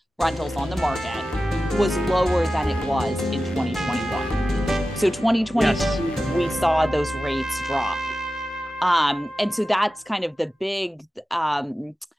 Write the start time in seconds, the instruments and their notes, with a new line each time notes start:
0.20 upright bass C2, nylon-string guitar C3 E3 G3 C4 E4, cuban tres C4, high bongo, high conga, long guiro, maracas
0.40 high conga, maracas
0.58 cuban tres E4, high bongo, high conga, short guiro, maracas
0.77 upright bass E2, muted trumpet A4, high conga, short guiro, maracas
0.95 cuban tres C4, muted nylon-string guitar stroke, high bongo, high conga, long guiro, maracas
1.14 nylon-string guitar E3 G3 C4 E4, cuban tres G4, high conga, maracas
1.32 upright bass G#1, nylon-string guitar E3 G3 C4 E4, muted trumpet G4, high bongo, low bongo, high conga, short guiro, maracas
1.51 nylon-string guitar E3 G3 C4 E4, cuban tres C5, high conga, short guiro, maracas
1.69 nylon-string guitar D#3 G#3 C4 G#4, muted trumpet F4, high bongo, long guiro, maracas
1.89 muted trumpet D#4, cuban tres G#4, high bongo, high conga, maracas
2.07 high bongo, high conga, short guiro, maracas
2.26 upright bass D#2, cuban tres D#4, muted trumpet G#4, high conga, short guiro, maracas
2.44 muted nylon-string guitar stroke, high bongo, high conga, long guiro, maracas
2.63 upright bass D#2, nylon-string guitar G#3 C4 G#4, cuban tres G#4, high bongo, maracas
2.81 upright bass F2, nylon-string guitar D#3 G#3 C4 G#4, high bongo, low bongo, high conga, short guiro, maracas
3.00 nylon-string guitar G#3 C4 G#4, cuban tres F4, high bongo, high conga, short guiro, maracas
3.18 nylon-string guitar C3 F3 G#3 C4 G4, cuban tres C4, high bongo, high conga, long guiro, maracas
3.37 high conga, maracas
3.56 cuban tres F4, high bongo, high conga, short guiro, maracas
3.74 upright bass C2, muted trumpet G#4, high conga, short guiro, maracas
3.93 cuban tres C4, muted nylon-string guitar stroke, high bongo, high conga, long guiro, maracas
4.12 nylon-string guitar F3 G#3 C4 G4, cuban tres G4, high conga, maracas
4.30 upright bass G1, nylon-string guitar F3 G#3 C4 G4, muted trumpet G4, high bongo, low bongo, high conga, short guiro, maracas
4.49 nylon-string guitar F3 G#3 C4 G4, cuban tres B4, high conga, short guiro, maracas
4.67 upright bass G1, nylon-string guitar D3 G3 B3, cuban tres B3 D4 G4, muted trumpet G4, low bongo, high conga, long guiro, maracas
5.61 upright bass G1, nylon-string guitar D3 G3 B3, cuban tres B3 D4 G4, muted trumpet G4, low bongo, high conga, long guiro, maracas
5.79 upright bass G1, nylon-string guitar D3 G3 B3, cuban tres B3 D4 G4, muted trumpet G4, low bongo, high conga, long guiro, maracas
6.16 upright bass C2, nylon-string guitar C3 E3 G3 C4 E4, cuban tres C4 G4 C5, muted trumpet C5, low bongo, low conga, long guiro, maracas